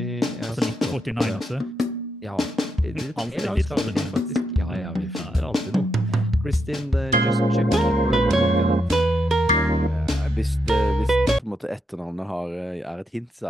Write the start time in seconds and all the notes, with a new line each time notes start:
0.22 snare
0.42 snare
0.61 snare, hi-hat pedal
0.81 snare
1.20 snare
1.41 snare
1.60 high tom
1.79 hi-hat pedal, high tom
2.39 snare
2.58 snare
2.78 kick
2.98 snare, hi-hat pedal
3.18 snare
3.38 snare
3.57 kick
3.77 snare
3.97 snare
4.16 hi-hat pedal, high tom
4.36 high tom
4.56 kick
4.75 mid tom
4.95 mid tom
5.15 snare
5.35 kick, hi-hat pedal
5.54 snare
5.74 mid tom
5.94 floor tom
6.14 floor tom
6.33 kick
6.53 kick, hi-hat pedal
6.73 snare
6.93 kick
7.12 A#2 G#3 A#3 C#4 F4 C5, kick, ride
7.71 D#2 A#4, kick, snare, hi-hat pedal, ride
7.91 C#2
8.11 A#1 B4
8.30 F2 C#5, kick, ride
8.90 E2 B4, kick, snare, hi-hat pedal, ride
9.31 A#4, ride
9.49 D#2 G3 A#3 C#4 D#4 F4, kick, ride
10.08 C#2, kick, snare, hi-hat pedal, ride
10.68 C2 A#4, kick, ride
11.09 B4
11.27 A#1 C#5, kick, snare, hi-hat pedal, ride